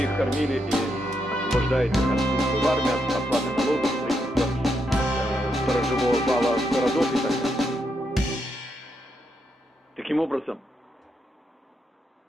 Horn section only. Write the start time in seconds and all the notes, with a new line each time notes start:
Already playing: B3 D4 G4
0.72 D4 F4 B4
1.96 E4 G4 C5
3.31 E4 G4 C5
4.92 G4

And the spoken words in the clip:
их кормили и освобождает их от службы в армии, от оплаты налогов, строительства э, сторожевого вала от городов и так далее. Таким образом,